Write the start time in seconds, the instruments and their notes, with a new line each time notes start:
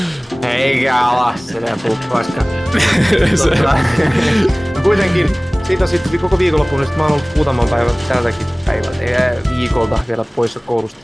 0.30 upright piano F1 F2 A3 C4 F4 G4
0.57 upright piano A3 C4 F4 G4
1.35 snare
1.50 snare
1.76 snare
1.88 trumpet A4, snare
2.14 upright piano A3 C4 F4 A4, snare
2.29 snare
2.35 trumpet D5
2.39 fingered electric bass F1, upright piano A3 C4 F4 G#4, trumpet C5, kick, crash
2.47 upright piano A4
2.66 fingered electric bass F1, trumpet D5, closed hi-hat
2.92 fingered electric bass F1, trumpet C5, snare, clap, closed hi-hat
3.18 fingered electric bass F1, kick, closed hi-hat
3.44 fingered electric bass F1, upright piano A3 C4 F4 C5, trumpet C5, kick, closed hi-hat
3.70 fingered electric bass F1, trumpet A4, kick, closed hi-hat
3.85 snare
3.96 fingered electric bass F1, trumpet A4, snare, clap, closed hi-hat
4.23 fingered electric bass F1, closed hi-hat
4.48 fingered electric bass F1, upright piano A3 C4 F4 G4, trumpet C5, kick, closed hi-hat
4.75 fingered electric bass F1, trumpet D5, closed hi-hat
5.01 fingered electric bass F1, snare, clap, closed hi-hat
5.27 fingered electric bass F1, trumpet C5, kick, closed hi-hat
5.52 fingered electric bass F1, upright piano A3 C4 F4 A4, trumpet A4, kick, closed hi-hat
5.79 fingered electric bass F1, trumpet C5, kick, closed hi-hat
5.94 snare
6.05 fingered electric bass F1, trumpet A4, snare, clap, closed hi-hat
6.31 fingered electric bass F1, kick, closed hi-hat
6.56 fingered electric bass F1, upright piano D4 E4 F4 A4, trumpet C5, kick, closed hi-hat
6.83 fingered electric bass F1, trumpet D5, closed hi-hat
7.09 fingered electric bass F1, trumpet C5, snare, clap, closed hi-hat
7.35 fingered electric bass F1, kick, closed hi-hat
7.62 fingered electric bass F1, upright piano D4 E4 F4 G4, trumpet C5, kick, closed hi-hat
7.88 fingered electric bass F1, trumpet A4, kick, closed hi-hat
8.03 snare
8.14 fingered electric bass F1, trumpet A4, snare, clap, closed hi-hat
8.41 fingered electric bass F1, closed hi-hat
8.66 fingered electric bass F1, upright piano D4 E4 F4 G4, trumpet C5, kick, closed hi-hat
8.92 fingered electric bass F1, closed hi-hat
9.18 fingered electric bass F1, snare, clap, closed hi-hat
9.45 fingered electric bass F1, trumpet E5, kick, closed hi-hat
9.70 fingered electric bass F1, upright piano D4 E4 F4 A4, kick, closed hi-hat
9.97 fingered electric bass F1, kick, closed hi-hat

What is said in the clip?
Eikä alas, se läpuu koska. tota, no kuitenkin, siitä sitten koko viikonloppuun, niin sit mä oon ollut muutaman päivän tältäkin päivältä, ei, viikolta vielä poissa koulusta.